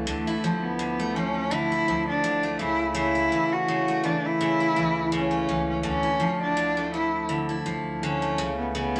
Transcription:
Already playing: E3 A3 E4
0.06 D2 D3 A3
0.27 E4
0.44 F3
0.63 B3
0.79 D3
0.99 A3
1.15 F3 C#4
1.51 D3 E4
1.72 E4
1.88 D2 F3
2.09 D4
2.24 D3
2.43 A3
2.59 C#2 C#3 E4
2.95 C#3 E4
3.15 E4
3.32 E3
3.52 F#4
3.68 C#3
3.88 A3
4.03 E3 D4
4.26 E4
4.41 C#3
4.60 E4
4.76 C#2 E3
5.12 C#3 C#4
5.31 A3
5.49 C#2 E3
5.70 C#4
5.83 D2 D3 C#4
6.03 E4
6.20 F3
6.42 D4
6.57 D3
6.77 A3
6.94 F3 E4
7.29 D3
7.49 E4
7.66 D2 F3
8.02 D3 C#4
8.22 A3
8.38 C#2 C#3
8.58 B3
8.75 C#3 B3
8.96 E4

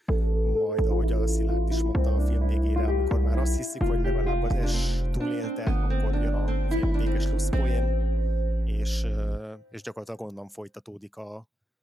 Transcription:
0.08 A1 A4
0.32 B4
0.55 A4
0.78 A1
0.90 F4
1.02 E4
1.49 F4
1.71 E4
1.95 C2 C4
2.18 D4
2.41 E4
2.76 F4
2.88 G4
3.11 C2
3.34 B1 E4
3.81 F1 F4
4.04 G4
4.26 F4
4.51 F1
4.63 D4
4.74 C4
5.20 D4
5.43 C4
5.66 G1 B3
5.90 C4
6.13 D4
6.48 C4
6.71 E4
6.83 G1
6.94 D4
7.06 C4
7.53 A1 C4

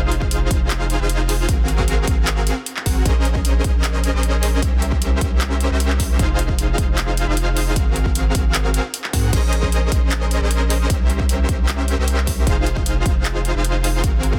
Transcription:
Already playing: F1 D#4 F4 G#4 C5 F5
0.12 closed hi-hat
0.22 kick
0.31 closed hi-hat
0.51 F1 D#4 F4 G#4 C5 F5, kick, closed hi-hat
0.70 clap, closed hi-hat
0.90 closed hi-hat
1.00 F1 D#4 F4 G#4 C5 F5
1.09 closed hi-hat
1.29 open hi-hat
1.49 G#1 C4 F#4 F5, kick, closed hi-hat
1.68 closed hi-hat
1.78 kick
1.88 closed hi-hat
2.07 G#1 C4, kick, closed hi-hat
2.27 clap, closed hi-hat
2.47 closed hi-hat
2.66 closed hi-hat
2.77 clap
2.86 G#1 C4 F#4 G#4 A#4 F#5, kick, open hi-hat
3.06 A#1 C#4 G#4 A#4 C5 D#5, kick, closed hi-hat
3.25 closed hi-hat
3.35 kick
3.45 closed hi-hat
3.64 A#1 C#4 G#4 A#4 C5 D#5, kick, closed hi-hat
3.84 clap, closed hi-hat
4.04 closed hi-hat
4.14 A#1 C#4 G#4 A#4 C5 D#5
4.23 closed hi-hat
4.43 open hi-hat
4.62 C2, kick, closed hi-hat
4.82 closed hi-hat
4.92 kick
5.02 closed hi-hat
5.21 C2 G4 E5, kick, closed hi-hat
5.41 clap, closed hi-hat
5.61 closed hi-hat
5.71 C2 C#4 G4 A#4 C5 E5
5.80 closed hi-hat
5.90 clap
6.00 kick, open hi-hat
6.19 F1 D#4 F4 G#4 C5 F5, kick, closed hi-hat
6.39 closed hi-hat
6.49 kick
6.59 closed hi-hat
6.78 F1 D#4 F4 G#4 C5 F5, kick, closed hi-hat
6.98 clap, closed hi-hat
7.17 closed hi-hat
7.27 F1 D#4 F4 G#4 C5 F5
7.37 closed hi-hat
7.57 open hi-hat
7.76 G#1 C4 F#4, kick, closed hi-hat
7.96 closed hi-hat
8.06 kick
8.15 closed hi-hat
8.35 G#1 C4 F#4 G#4 A#4 F5, kick, closed hi-hat
8.54 clap, closed hi-hat
8.74 closed hi-hat
8.94 closed hi-hat
9.04 clap
9.13 G#2 C4 F#4 G#4 A#4 F#5, kick, open hi-hat
9.33 A#1 C#4 G#4 A#4 C5 D#5, kick, closed hi-hat, crash
9.53 closed hi-hat
9.63 kick
9.72 closed hi-hat
9.92 A#1, kick, closed hi-hat
10.11 clap, closed hi-hat
10.31 closed hi-hat
10.41 A#1 C#4 G#4 A#4 C5 D#5
10.51 closed hi-hat
10.70 open hi-hat
10.90 C2 G4 E5, kick, closed hi-hat
11.10 closed hi-hat
11.20 kick
11.29 closed hi-hat
11.49 C2 C#4 G4 A#4 C5 E5, kick, closed hi-hat
11.68 clap, closed hi-hat
11.88 closed hi-hat
11.98 C2 C#4 G4 A#4 C5 E5
12.08 closed hi-hat
12.18 clap
12.27 kick, open hi-hat
12.47 F1 D#4 F4 G#4 C5 F5, kick, closed hi-hat
12.67 closed hi-hat
12.77 kick
12.86 closed hi-hat
13.06 F1, kick, closed hi-hat
13.25 clap, closed hi-hat
13.45 closed hi-hat
13.55 F1 D#4 F4 G#4 C5 F5
13.65 closed hi-hat
13.84 open hi-hat
14.04 G#1 C4 F#4, kick, closed hi-hat
14.23 closed hi-hat
14.33 kick

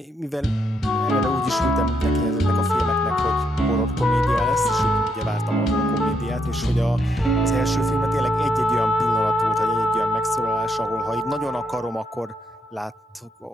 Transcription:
0.43 A2, kick, ride
0.82 G#2 F#4, kick, hi-hat pedal, ride
1.08 G#3 C#4 E4 G#4, ride
1.22 E2 F#4, kick, ride
1.46 E4, muted upright bass stroke, snare, ride
1.60 C#2 G#3 C#4 E4, hi-hat pedal
1.88 ride
2.01 D2 A3 D4 F#4, kick, ride
2.25 muted upright bass stroke
2.40 F#2, kick, hi-hat pedal, ride
2.45 G#4
2.66 A4, ride
2.79 E2, kick, ride
2.85 G#4
3.10 F#4
3.18 D2, kick, hi-hat pedal, ride
3.57 C#2 G#3 C#4 E4, kick, ride
3.97 B1, kick, hi-hat pedal, ride
4.01 B4
4.23 C#5, ride
4.37 A1 B4, kick, ride
4.65 A4, snare
4.79 G#1, kick, hi-hat pedal, ride
5.06 muted upright bass stroke, ride
5.21 A1, kick, ride
5.50 G#3 C#4 E4
5.66 D2, kick, hi-hat pedal, ride
5.70 G#4
5.97 A4, ride
6.13 C#2
6.30 mid tom
6.45 mid tom
6.62 B1, snare, hi-hat pedal
6.98 kick, crash
7.17 A1 A4, kick, crash
7.25 C#4
7.36 E4
7.54 cymbal swell

